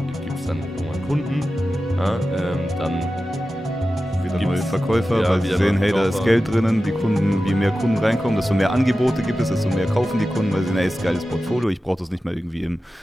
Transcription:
0.00 11.64 B3 medium
0.00 8.39 C#4 medium
0.00 7.85 F#4 medium
0.00 7.78 C#5 medium
0.14 0.29 E3 medium
0.14 shaker medium
0.30 0.45 C#3 loud
0.30 shaker soft
0.46 0.57 F#2 medium
0.46 shaker soft
0.62 0.69 C#3 medium
0.62 shaker soft
0.78 0.89 F#2 medium
0.78 shaker medium
0.94 1.09 F#3 medium
0.94 shaker medium
1.10 1.17 C#3 loud
1.10 shaker soft
1.26 1.41 E3 medium
1.26 shaker soft
1.42 1.57 C#3 medium
1.42 1.75 A#4 medium
1.42 low woodblock medium
1.42 shaker medium
1.58 1.69 F#2 medium
1.58 shaker soft
1.74 1.81 C#3 medium
1.74 2.07 B4 medium
1.74 shaker soft
1.90 2.01 F#2 medium
1.90 shaker soft
2.06 2.21 F#3 medium
2.06 2.39 C#5 medium
2.06 low woodblock medium
2.06 shaker medium
2.22 2.29 C#3 loud
2.22 shaker medium
2.37 2.53 E3 medium
2.37 2.71 D#5 loud
2.37 shaker medium
2.53 2.69 C#3 medium
2.53 shaker soft
2.69 2.81 F#2 medium
2.69 3.65 F#5 loud
2.69 shaker medium
2.85 2.92 C#3 medium
2.85 shaker medium
3.01 3.13 F#2 medium
3.01 shaker medium
3.17 3.32 F#3 medium
3.17 shaker soft
3.33 3.40 C#3 loud
3.33 shaker medium
3.49 3.64 E3 medium
3.49 shaker medium
3.65 3.80 C#3 loud
3.65 4.31 E5 loud
3.65 shaker soft
3.81 3.93 F#2 medium
3.81 shaker soft
3.97 4.04 C#3 medium
3.97 low woodblock soft
3.97 shaker medium
4.13 4.25 F#2 medium
4.13 shaker medium
4.29 4.44 F#3 medium
4.29 4.62 D#5 loud
4.29 shaker soft
4.45 4.52 C#3 loud
4.45 shaker soft
4.61 4.76 E3 medium
4.61 4.94 C#5 medium
4.61 low woodblock medium
4.61 shaker medium
4.77 4.92 C#3 loud
4.77 shaker soft
4.92 5.04 F#2 medium
4.92 5.89 B4 medium
4.92 shaker medium
5.08 5.16 C#3 medium
5.08 shaker soft
5.25 5.40 F#2 loud
5.25 shaker medium
5.41 5.56 E3 medium
5.41 shaker soft
5.57 5.68 F#2 medium
5.57 shaker soft
5.73 5.84 F#2 medium
5.73 shaker soft
5.88 6.00 F#3 medium
5.88 shaker medium
6.04 6.16 C#3 loud
6.04 shaker medium
6.20 6.32 G#2 medium
6.20 shaker soft
6.36 6.43 D#3 medium
6.36 shaker soft
6.52 6.64 G#2 medium
6.52 low woodblock soft
6.52 shaker medium
6.63 11.64 G#4 medium
6.68 6.83 G#3 medium
6.68 shaker soft
6.84 6.91 D#3 loud
6.84 7.18 A#4 medium
6.84 shaker soft
7.00 7.15 F#3 medium
7.00 shaker soft
7.16 7.31 D#3 loud
7.16 7.50 B4 medium
7.16 low woodblock medium
7.16 shaker medium
7.32 7.44 G#2 medium
7.32 shaker soft
7.48 7.55 D#3 medium
7.48 7.82 F#5 loud
7.48 shaker soft
7.64 7.76 G#2 medium
7.64 shaker soft
7.80 7.95 G#3 medium
7.80 8.77 E5 loud
7.80 shaker medium
7.96 8.03 D#3 loud
7.96 shaker soft
8.12 8.27 F#3 medium
8.12 shaker soft
8.28 8.43 D#3 loud
8.28 shaker soft
8.44 8.56 G#2 medium
8.44 shaker medium
8.60 8.67 D#3 medium
8.60 shaker soft
8.76 8.87 G#2 medium
8.76 9.41 D#5 loud
8.76 shaker soft
8.92 9.07 G#3 medium
8.92 shaker soft
9.08 9.15 D#3 loud
9.08 low woodblock soft
9.08 shaker medium
9.24 9.39 F#3 medium
9.24 shaker soft
9.39 9.55 D#3 loud
9.39 9.73 C#5 medium
9.39 shaker soft
9.55 9.67 G#2 medium
9.55 shaker soft
9.71 9.79 D#3 medium
9.71 10.99 B4 medium
9.71 low woodblock medium
9.71 shaker medium
9.87 9.99 G#2 medium
9.87 shaker soft
10.03 10.19 G#3 medium
10.03 shaker soft
10.19 10.26 D#3 loud
10.19 shaker soft
10.35 10.50 F#3 medium
10.35 shaker medium
10.51 10.66 D#3 loud
10.51 shaker soft
10.67 10.79 G#2 medium
10.67 shaker soft
10.83 10.90 D#3 medium
10.83 shaker soft
10.99 11.11 G#2 medium
10.99 shaker medium
11.15 11.30 G#3 medium
11.15 shaker soft
11.31 11.38 D#3 loud
11.31 shaker soft
11.47 11.62 F#3 medium
11.47 shaker soft

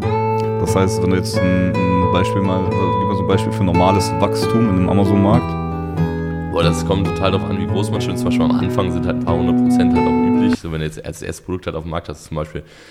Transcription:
0.02 0.67 A2 medium
0.02 0.66 A4 medium
0.42 2.64 G4 soft
0.67 1.33 A2 medium
0.67 1.34 A4 medium
1.33 2.00 A2 medium
1.33 1.74 C#5 loud
1.74 2.41 B4 loud
2.02 2.64 A2 medium
2.44 2.69 A4 medium
2.65 3.30 A2 medium
2.71 3.31 B4 medium
3.31 3.96 A2 medium
3.31 3.73 A4 soft
3.74 5.05 A4 loud
3.98 4.63 A2 medium
3.98 5.28 C#4 soft
4.42 5.32 G4 loud
4.64 5.28 A2 medium
5.05 5.32 E4 medium
5.30 5.95 E2 medium
5.30 5.97 G4 loud
5.71 7.92 D4 soft
5.97 6.61 E2 medium
5.97 6.62 G#4 loud
6.63 7.28 E2 medium
6.63 6.79 G4 loud
7.05 9.66 G#4 medium
7.28 7.68 G#2 medium
7.68 7.95 A2 medium
7.95 8.60 B2 medium
8.61 9.27 B2 medium
8.61 10.33 D#4 soft
9.27 9.92 B2 medium
9.27 10.55 B3 soft
9.66 9.93 F#4 soft
9.93 10.55 B2 medium
9.93 10.55 A4 medium
10.34 10.55 D#4 soft

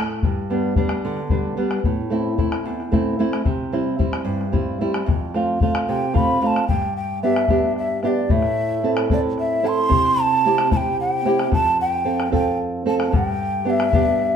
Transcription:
0.00 0.18 A2 medium
0.00 0.22 A3 medium
0.23 0.75 G2 soft
0.23 bombo low medium
0.50 0.75 G3 soft
0.50 0.76 B3 soft
0.50 0.76 D4 soft
0.76 1.20 G3 soft
0.76 1.20 B3 soft
0.76 1.20 D4 soft
0.76 bombo low medium
0.89 bombo rim medium
1.05 1.56 D3 medium
1.17 bombo rim soft
1.30 1.56 G3 soft
1.30 1.56 B3 soft
1.30 1.57 D4 soft
1.30 bombo low medium
1.57 1.79 G3 soft
1.57 1.79 B3 soft
1.57 1.79 D4 soft
1.71 bombo rim soft
1.84 2.37 A2 medium
1.84 bombo low medium
2.10 2.37 A3 soft
2.10 2.37 C4 soft
2.10 2.37 E4 soft
2.38 2.81 A3 soft
2.38 2.81 C4 soft
2.38 2.82 E4 soft
2.38 bombo low medium
2.52 bombo rim soft
2.66 3.18 E2 medium
2.80 bombo rim soft
2.92 3.18 A3 soft
2.92 3.19 C4 soft
2.92 3.19 E4 soft
2.92 bombo low medium
3.19 3.41 A3 soft
3.19 3.41 C4 soft
3.19 3.41 E4 soft
3.33 bombo rim soft
3.45 3.98 C3 soft
3.45 bombo low medium
3.72 3.97 G3 soft
3.72 3.98 C4 soft
3.72 3.98 E4 soft
3.99 4.42 G3 soft
3.99 4.43 C4 soft
3.99 4.43 E4 soft
3.99 bombo low medium
4.13 bombo rim soft
4.25 4.78 G2 medium
4.41 bombo rim soft
4.52 4.80 G3 soft
4.52 4.80 C4 soft
4.52 4.80 E4 soft
4.52 bombo low medium
4.81 5.02 G3 soft
4.81 5.03 C4 soft
4.81 5.03 E4 soft
4.94 bombo rim soft
5.06 5.59 F2 medium
5.06 bombo rim soft
5.06 bombo low medium
5.34 5.61 A3 soft
5.34 5.61 C4 soft
5.34 5.61 F4 medium
5.34 bombo rim soft
5.61 6.05 A3 soft
5.61 6.05 C4 soft
5.61 6.05 F4 soft
5.61 bombo low medium
5.75 bombo rim medium
5.89 6.41 C3 medium
5.89 6.14 G5 medium
6.14 6.40 A3 soft
6.14 6.41 C4 soft
6.14 6.41 F4 soft
6.14 6.42 B5 medium
6.14 bombo rim soft
6.14 bombo low medium
6.41 6.63 A3 soft
6.41 6.64 C4 soft
6.41 6.64 F4 soft
6.41 6.47 B5 medium
6.41 bombo rim soft
6.46 6.67 A5 medium
6.56 bombo rim soft
6.68 8.27 G2 soft
6.68 6.94 G5 medium
6.68 bombo low medium
6.82 bombo rim soft
6.97 7.21 G5 medium
7.23 7.49 B3 soft
7.23 7.49 D4 soft
7.23 7.49 G4 soft
7.23 7.73 E5 medium
7.36 bombo rim soft
7.48 8.02 B3 soft
7.48 8.02 D4 soft
7.48 8.02 G4 soft
7.48 bombo rim soft
7.48 bombo low medium
7.76 8.02 E5 medium
7.76 bombo rim soft
8.03 8.29 B3 soft
8.03 8.30 D4 soft
8.03 8.30 G4 soft
8.03 8.08 E5 medium
8.03 bombo rim soft
8.07 8.33 D5 medium
8.29 9.87 A2 soft
8.29 8.91 E5 medium
8.29 bombo low medium
8.42 bombo rim soft
8.83 9.10 C4 soft
8.83 9.09 E4 soft
8.83 9.10 A4 soft
8.97 bombo rim soft
9.10 9.62 C4 soft
9.10 9.63 E4 soft
9.10 9.63 A4 medium
9.10 9.19 D5 medium
9.10 bombo rim soft
9.10 bombo low medium
9.38 9.69 E5 medium
9.38 bombo rim soft
9.63 9.90 C4 soft
9.63 9.90 E4 soft
9.63 9.90 A4 soft
9.63 bombo rim soft
9.67 10.23 C6 loud
9.89 11.47 C3 medium
9.89 bombo low medium
10.05 bombo rim soft
10.21 10.72 A5 loud
10.46 10.70 C4 soft
10.46 10.70 E4 soft
10.46 10.71 G4 soft
10.58 bombo rim medium
10.71 11.23 C4 soft
10.71 11.24 E4 soft
10.71 11.24 G4 soft
10.71 10.78 A5 medium
10.71 bombo rim soft
10.71 bombo low medium
10.77 10.97 G5 medium
11.00 11.49 G5 medium
11.25 11.51 C4 soft
11.25 11.52 E4 soft
11.25 11.52 G4 medium
11.25 bombo rim soft
11.39 bombo rim soft
11.52 13.08 F2 medium
11.52 11.78 A5 medium
11.52 bombo rim soft
11.52 bombo low medium
11.67 bombo rim soft
11.81 12.30 G5 medium
12.05 12.30 C4 soft
12.05 12.31 F4 soft
12.05 12.31 A4 soft
12.20 bombo rim soft
12.32 12.84 C4 soft
12.32 12.84 F4 soft
12.32 12.84 A4 soft
12.32 12.58 G5 medium
12.32 bombo rim soft
12.32 bombo low soft
12.86 13.12 C4 soft
12.86 13.12 F4 soft
12.86 13.12 A4 soft
12.86 12.95 A5 medium
13.00 bombo rim soft
13.07 13.18 A5 soft
13.12 14.35 G2 medium
13.12 13.71 G5 medium
13.12 bombo low medium
13.28 bombo rim soft
13.65 13.92 B3 soft
13.65 13.92 D4 soft
13.65 13.93 G4 soft
13.70 14.35 E5 medium
13.80 bombo rim medium
13.93 14.35 B3 soft
13.93 14.35 D4 soft
13.93 14.35 G4 soft
13.93 bombo rim soft
13.93 bombo low medium
14.20 bombo rim soft

